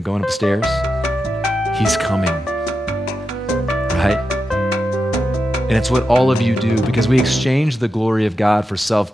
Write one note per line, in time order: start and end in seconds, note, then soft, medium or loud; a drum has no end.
0.23 0.32 C5 medium
0.43 0.52 D5 medium
0.62 1.21 C2 medium
0.62 0.80 E3 medium
0.62 0.80 E4 medium
0.62 1.01 E5 medium
0.62 high bongo medium
0.62 high timbale medium
0.62 maracas medium
0.84 1.17 G3 medium
0.84 1.18 G4 medium
0.84 high bongo soft
0.84 high timbale medium
0.84 maracas soft
1.04 1.42 D5 medium
1.04 high bongo medium
1.04 high timbale medium
1.04 low timbale medium
1.04 claves medium
1.04 maracas medium
1.24 1.82 A1 medium
1.24 1.58 E4 medium
1.24 1.59 E5 medium
1.24 maracas soft
1.44 1.83 G5 loud
1.44 high bongo medium
1.44 high timbale medium
1.44 claves medium
1.44 maracas medium
1.65 1.83 G3 medium
1.65 1.83 G4 medium
1.65 high bongo soft
1.65 maracas soft
1.85 2.82 D2 medium
1.85 2.03 A3 medium
1.85 2.03 A4 medium
1.85 2.28 E5 medium
1.85 high bongo soft
1.85 low bongo medium
1.85 high timbale medium
1.85 low timbale medium
1.85 maracas medium
2.06 2.23 F4 medium
2.06 2.23 F5 medium
2.06 high bongo soft
2.06 maracas soft
2.26 2.44 C4 medium
2.26 2.44 C5 medium
2.26 2.36 D5 medium
2.26 high bongo medium
2.26 high timbale medium
2.26 claves medium
2.26 maracas medium
2.46 2.81 F4 medium
2.46 3.25 D5 medium
2.46 2.81 F5 medium
2.46 high bongo soft
2.46 maracas soft
2.67 high bongo medium
2.67 high timbale medium
2.67 low timbale medium
2.67 maracas medium
2.87 3.45 G1 medium
2.87 3.22 D4 medium
2.87 3.22 D5 medium
2.87 high timbale medium
2.87 claves medium
2.87 maracas soft
3.08 high bongo medium
3.08 maracas medium
3.29 3.63 B3 medium
3.29 3.63 B4 medium
3.29 high bongo soft
3.29 high timbale medium
3.29 maracas soft
3.49 4.45 C2 medium
3.49 3.58 C5 medium
3.49 high bongo soft
3.49 low bongo medium
3.49 low timbale medium
3.49 maracas medium
3.68 3.87 E4 medium
3.68 4.07 D5 medium
3.68 3.87 E5 medium
3.68 high bongo soft
3.68 high timbale medium
3.68 claves medium
3.68 maracas soft
3.90 4.07 E3 medium
3.90 4.08 E4 medium
3.90 high bongo medium
3.90 high timbale medium
3.90 maracas medium
4.09 4.45 G3 medium
4.09 4.45 G4 medium
4.09 4.19 E5 medium
4.09 high bongo soft
4.09 high timbale medium
4.09 maracas soft
4.30 4.40 D5 medium
4.30 high bongo medium
4.30 high timbale loud
4.30 low timbale medium
4.30 claves medium
4.30 maracas medium
4.50 5.09 G2 medium
4.50 4.86 E4 medium
4.50 6.73 C5 medium
4.50 4.86 E5 medium
4.50 maracas soft
4.72 high bongo medium
4.72 high timbale medium
4.72 claves medium
4.72 maracas medium
4.92 5.10 G3 medium
4.92 5.10 G4 medium
4.92 high bongo soft
4.92 maracas soft
5.13 6.10 C2 medium
5.13 5.30 B3 medium
5.13 5.30 B4 medium
5.13 high bongo soft
5.13 low bongo medium
5.13 high timbale medium
5.13 low timbale medium
5.13 maracas medium
5.34 5.51 E4 medium
5.34 5.51 E5 medium
5.34 high bongo soft
5.34 maracas soft
5.54 5.71 B3 medium
5.54 5.71 B4 medium
5.54 high bongo medium
5.54 high timbale medium
5.54 claves medium
5.54 maracas medium
5.74 6.08 E4 medium
5.74 6.08 E5 medium
5.74 high bongo soft
5.74 maracas soft
5.95 high bongo medium
5.95 high timbale medium
5.95 low timbale medium
5.95 maracas medium
6.15 6.73 G2 medium
6.15 6.49 B2 medium
6.15 6.50 C5 medium
6.15 high timbale medium
6.15 claves medium
6.15 maracas soft
6.36 high bongo medium
6.36 maracas medium
6.56 6.91 G3 medium
6.56 6.91 G4 medium
6.56 high bongo medium
6.56 high timbale medium
6.56 maracas soft
6.70 high bongo medium
6.77 7.13 C2 medium
6.77 high timbale medium
6.77 maracas medium
6.83 low bongo loud
6.97 7.15 E4 medium
6.97 7.15 E5 medium
6.97 low bongo medium
6.97 low timbale medium
6.97 claves medium
6.97 maracas soft
7.18 7.37 C2 medium
7.18 7.37 C3 medium
7.18 7.37 G3 medium
7.18 7.38 B3 medium
7.18 7.38 C4 medium
7.18 7.38 D4 medium
7.18 7.38 E4 medium
7.18 low bongo loud
7.18 low timbale medium
7.18 claves medium
7.18 maracas loud